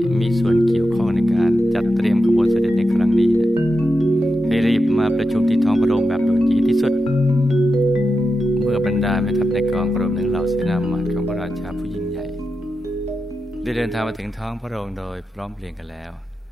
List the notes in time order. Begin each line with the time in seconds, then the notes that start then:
0.04 C3
0.25 A#3
0.47 F4
0.69 A#4
0.92 G3
1.14 A#3
1.37 F4
1.59 A#4
1.81 G3
2.02 A#3
2.24 F4
2.46 A#4
2.69 G3
2.91 A#3
3.12 F4
3.34 A#4
3.57 D#3
3.79 C#4
4.01 F#4
4.22 C#5
4.44 A#3
4.66 C#4
4.88 F#4
5.10 C#5
5.32 A#3
5.54 C#4
5.75 F#4
5.97 C#5
6.19 A#3
6.41 C#4
6.63 F#4
6.85 C#5
7.07 C#3
7.29 B3
7.50 F#4
7.74 B4
7.95 G#3
8.18 B3
8.40 F#4
8.62 B4
8.84 G#3
9.06 B3
9.29 F#4
9.51 B4
9.73 G#3
9.95 B3
10.18 F#4
10.39 B4
10.62 F3
10.84 D#4
11.05 G#4
11.28 D#5
11.50 C4
11.72 D#4
11.94 G#4
12.18 D#5
12.39 C4
12.62 D#4
12.85 G#4
13.08 D#5
13.31 C4
13.54 D#4
13.77 G#4
14.00 D#5